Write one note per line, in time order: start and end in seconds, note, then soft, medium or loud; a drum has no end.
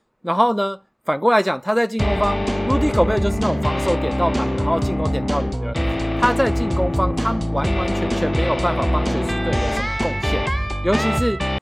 1.99 2.20 G1 medium
1.99 3.62 G3 medium
1.99 3.63 A3 medium
1.99 3.63 D4 medium
1.99 3.64 G4 medium
1.99 kick medium
1.99 closed hi-hat medium
2.23 2.43 G1 medium
2.23 closed hi-hat medium
2.47 2.67 G1 medium
2.47 snare loud
2.47 closed hi-hat medium
2.70 2.90 G1 medium
2.70 kick medium
2.70 closed hi-hat medium
2.94 3.14 G1 medium
2.94 kick medium
2.94 closed hi-hat medium
3.17 3.38 G1 medium
3.17 kick medium
3.17 closed hi-hat medium
3.40 3.61 D2 medium
3.40 snare medium
3.40 closed hi-hat medium
3.63 3.85 C2 medium
3.63 5.51 G3 medium
3.63 5.51 C4 medium
3.63 5.52 D4 medium
3.63 5.52 G4 medium
3.63 kick medium
3.63 closed hi-hat soft
3.77 snare soft
3.88 4.08 C2 medium
3.88 closed hi-hat medium
4.11 4.32 C2 medium
4.11 closed hi-hat medium
4.34 4.55 C2 medium
4.34 snare loud
4.34 closed hi-hat medium
4.58 kick medium
4.58 closed hi-hat soft
4.82 5.02 C2 medium
4.82 kick medium
4.82 closed hi-hat medium
5.05 5.26 C2 medium
5.05 kick medium
5.05 closed hi-hat medium
5.28 5.50 C2 medium
5.28 snare loud
5.28 closed hi-hat medium
5.52 5.73 B1 medium
5.52 closed hi-hat soft
5.75 5.97 A1 medium
5.75 7.62 E3 medium
5.75 7.63 C4 medium
5.75 7.64 E4 medium
5.75 kick loud
5.75 closed hi-hat medium
6.00 6.20 A1 medium
6.00 closed hi-hat medium
6.23 6.44 A1 medium
6.23 snare loud
6.23 closed hi-hat medium
6.46 6.67 A1 medium
6.46 kick medium
6.46 closed hi-hat medium
6.70 6.91 A1 medium
6.70 kick medium
6.70 closed hi-hat medium
6.94 7.14 A1 medium
6.94 kick medium
6.94 closed hi-hat medium
7.17 7.37 A1 medium
7.17 snare loud
7.17 closed hi-hat medium
7.40 7.61 A1 medium
7.40 closed hi-hat soft
7.64 7.85 G1 medium
7.64 8.33 G3 medium
7.64 8.34 B3 medium
7.64 8.34 E4 medium
7.64 kick medium
7.64 closed hi-hat medium
7.88 8.09 G1 medium
7.88 closed hi-hat medium
8.11 8.32 G1 medium
8.11 snare medium
8.11 closed hi-hat medium
8.33 8.56 B1 medium
8.33 9.50 F#3 medium
8.33 9.51 B3 loud
8.33 9.52 E4 medium
8.33 kick loud
8.33 closed hi-hat medium
8.59 8.79 B1 medium
8.59 closed hi-hat medium
8.82 9.03 B1 medium
8.82 kick medium
8.82 closed hi-hat soft
9.05 9.26 B1 medium
9.05 snare loud
9.05 closed hi-hat medium
9.29 9.50 A1 medium
9.29 9.73 G4 medium
9.29 closed hi-hat soft
9.53 9.73 G1 medium
9.53 9.76 A3 medium
9.53 9.76 D4 medium
9.53 9.76 G4 medium
9.53 kick loud
9.53 closed hi-hat medium
9.53 crash medium
9.76 9.97 G1 medium
9.76 10.23 A4 medium
9.76 muted overdriven electric guitar stroke soft
9.76 closed hi-hat medium
9.99 10.21 G1 medium
9.99 muted overdriven electric guitar stroke soft
9.99 snare medium
9.99 closed hi-hat medium
10.23 10.44 G1 medium
10.23 10.45 A3 medium
10.23 10.46 D4 medium
10.23 10.46 G4 medium
10.23 10.46 D5 medium
10.23 kick medium
10.23 closed hi-hat medium
10.47 10.67 G1 medium
10.47 10.92 D5 medium
10.47 muted overdriven electric guitar stroke soft
10.47 kick medium
10.47 closed hi-hat medium
10.70 10.91 G1 medium
10.70 muted overdriven electric guitar stroke soft
10.70 closed hi-hat medium
10.93 11.14 D2 medium
10.93 11.17 A3 medium
10.93 11.17 D4 medium
10.93 11.16 G4 medium
10.93 11.40 E5 loud
10.93 snare loud
10.93 closed hi-hat medium
11.17 11.38 C2 medium
11.17 muted overdriven electric guitar stroke soft
11.17 kick medium
11.17 closed hi-hat medium
11.40 11.59 C2 medium
11.40 11.59 G3 medium
11.40 11.59 C4 medium
11.40 11.59 D4 medium
11.40 11.59 G4 medium
11.40 11.59 D5 medium
11.40 closed hi-hat medium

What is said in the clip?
然后呢，反过来讲，他在进攻方，Rudy 狗贝尔就是那种防守点到满，然后进攻点到零的。他在进攻方，他完完全全没有办法帮爵士队有什么贡献，尤其是